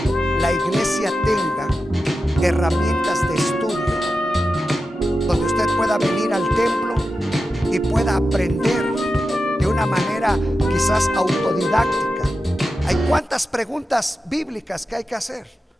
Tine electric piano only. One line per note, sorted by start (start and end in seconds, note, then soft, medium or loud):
0.05 0.65 G#3 medium
0.05 0.66 C4 medium
0.05 0.66 D#4 medium
0.05 0.67 G4 medium
0.71 1.92 G#3 medium
0.71 1.92 C4 medium
0.71 1.93 D#4 medium
0.71 1.93 G4 medium
2.35 3.26 A#3 medium
2.35 3.27 C#4 medium
2.35 3.27 F4 medium
2.35 3.28 F#4 loud
3.35 4.56 A#3 medium
3.35 4.56 C#4 medium
3.35 4.56 F4 medium
3.35 4.57 F#4 medium
4.99 5.29 A#3 medium
4.99 5.30 C#4 medium
4.99 5.30 F4 medium
4.99 5.31 G#4 medium
5.32 5.93 A#3 medium
5.32 5.93 D4 medium
5.32 5.93 F4 medium
5.32 5.41 G#4 medium
5.41 5.97 A4 medium
5.98 7.19 A#3 medium
5.98 7.20 D4 medium
5.98 7.20 F4 medium
5.98 7.20 A4 medium
7.62 7.93 A#3 medium
7.62 7.93 D4 medium
7.62 7.94 F4 medium
7.62 7.94 A4 medium
7.95 8.56 A#3 medium
7.95 8.57 D4 medium
7.95 8.57 D#4 medium
7.95 8.57 G4 medium
8.61 9.82 A#3 medium
8.61 9.83 C4 medium
8.61 9.83 D#4 medium
8.61 9.84 G4 medium
10.25 10.56 A#3 medium
10.25 10.57 D4 medium
10.25 10.57 D#4 medium
10.25 10.58 G4 medium
10.59 10.67 G3 medium
10.59 11.20 C4 medium
10.59 11.21 D#4 medium
10.59 11.21 G4 medium
10.65 11.23 G#3 medium
11.25 12.46 G#3 medium
11.25 12.47 C4 medium
11.25 12.47 D#4 medium
11.25 11.35 A4 medium
11.34 12.51 A#4 medium
12.90 13.18 A#3 medium
12.90 13.18 C#4 medium
12.90 13.18 F4 medium
12.90 13.18 F#4 loud